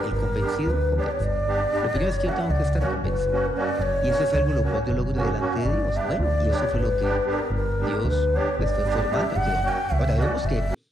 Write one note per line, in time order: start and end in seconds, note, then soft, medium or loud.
0.00 0.11 A#4 medium
0.11 0.44 G1 medium
0.11 0.72 A#4 medium
0.40 0.54 G3 medium
0.40 0.55 B3 soft
0.40 0.55 D4 soft
0.40 0.55 G4 medium
0.66 0.99 D2 medium
0.71 0.97 B4 loud
0.96 1.09 G3 medium
0.96 1.09 B3 soft
0.96 1.10 D4 medium
0.96 1.10 G4 medium
0.96 1.05 C#5 medium
1.03 1.13 D5 medium
1.11 1.25 C#5 medium
1.20 1.65 G1 loud
1.20 1.97 D5 loud
1.47 1.60 G3 medium
1.47 1.61 B3 medium
1.47 1.61 D4 medium
1.47 1.61 G4 medium
1.71 1.85 G3 medium
1.71 1.85 B3 medium
1.71 1.85 D4 medium
1.71 1.85 G4 medium
1.95 2.28 F#1 loud
1.95 2.30 C#5 loud
2.24 2.38 F#3 medium
2.24 2.39 A#3 soft
2.24 2.39 C#4 soft
2.24 2.39 F#4 medium
2.29 2.32 E5 medium
2.29 2.42 F#5 medium
2.41 2.52 E5 medium
2.50 2.82 C#2 medium
2.50 2.80 D5 loud
2.79 2.93 F#3 medium
2.79 2.94 A#3 medium
2.79 2.94 C#4 medium
2.79 2.94 F#4 medium
2.79 2.87 C#5 medium
3.04 3.49 F#1 loud
3.04 3.47 B4 medium
3.31 3.45 F#3 medium
3.31 3.46 A#3 medium
3.31 3.46 C#4 medium
3.31 3.46 F#4 medium
3.45 3.59 A#4 medium
3.55 3.69 F#3 medium
3.55 3.69 A#3 medium
3.55 3.70 C#4 medium
3.55 3.70 F#4 medium
3.55 3.84 D5 medium
3.79 4.12 F#1 loud
3.79 5.18 C#5 loud
4.08 4.23 F#3 soft
4.08 4.23 A#3 soft
4.08 4.23 C#4 soft
4.08 4.24 F#4 medium
4.34 4.67 C#2 medium
4.62 4.77 F#3 medium
4.62 4.78 A#3 soft
4.62 4.78 C#4 medium
4.62 4.78 F#4 medium
4.90 5.35 F#1 loud
5.15 5.30 F#3 medium
5.15 5.30 A#3 medium
5.15 5.30 C#4 medium
5.15 5.30 F#4 medium
5.39 5.54 F#3 medium
5.39 5.54 A#3 medium
5.39 5.54 C#4 medium
5.39 5.54 F#4 medium
5.57 5.64 E5 medium
5.62 5.98 G1 loud
5.62 5.98 D5 medium
5.94 6.08 G3 medium
5.94 6.09 B3 soft
5.94 6.09 D4 soft
5.94 6.10 G4 soft
5.94 6.21 E5 medium
6.19 6.52 D2 medium
6.19 6.54 D5 loud
6.49 6.63 G3 medium
6.49 6.64 B3 medium
6.49 6.64 D4 medium
6.49 6.64 G4 medium
6.49 6.76 C#5 medium
6.73 7.19 G1 loud
6.78 7.24 B4 medium
7.02 7.16 G3 medium
7.02 7.16 B3 medium
7.02 7.16 D4 medium
7.02 7.16 G4 medium
7.25 7.39 G3 medium
7.25 7.40 B3 medium
7.25 7.40 D4 medium
7.25 7.40 G4 medium
7.31 7.51 A#4 medium
7.50 7.83 G1 loud
7.56 8.04 A#4 medium
7.80 7.94 G3 soft
7.80 7.94 B3 soft
7.80 7.94 D4 medium
7.80 7.95 G4 medium
8.05 8.37 D2 medium
8.05 8.38 B4 loud
8.34 8.48 G3 medium
8.34 8.48 B3 medium
8.34 8.49 D4 medium
8.34 8.49 G4 medium
8.34 8.59 C#5 medium
8.59 9.04 G1 loud
8.59 9.15 D5 loud
8.84 8.99 G3 medium
8.84 9.00 B3 medium
8.84 9.00 D4 medium
8.84 9.00 G4 medium
9.09 9.24 G3 medium
9.09 9.24 B3 medium
9.09 9.24 D4 medium
9.09 9.24 G4 medium
9.13 9.38 E5 loud
9.36 9.68 F#1 loud
9.36 9.69 F#5 loud
9.62 9.77 F#3 medium
9.62 9.78 A#3 medium
9.62 9.78 C#4 soft
9.62 9.78 F#4 medium
9.68 9.94 G5 loud
9.92 10.24 C#2 medium
9.92 10.23 E5 loud
10.16 10.32 F#3 medium
10.16 10.32 A#3 medium
10.16 10.32 C#4 medium
10.16 10.32 F#4 medium
10.22 10.48 D5 medium
10.44 10.74 F#1 loud
10.44 10.74 E5 loud
10.69 10.74 F#3 medium
10.69 10.74 A#3 medium
10.69 10.74 C#4 medium
10.69 10.74 F#4 medium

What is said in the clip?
El convencido convence. Lo primero es que yo tengo que estar convencido. Y eso es algo lo cual yo logro delante de Dios. Bueno, y eso fue lo que Dios pues, fue formando en Gedón. Ahora vemos que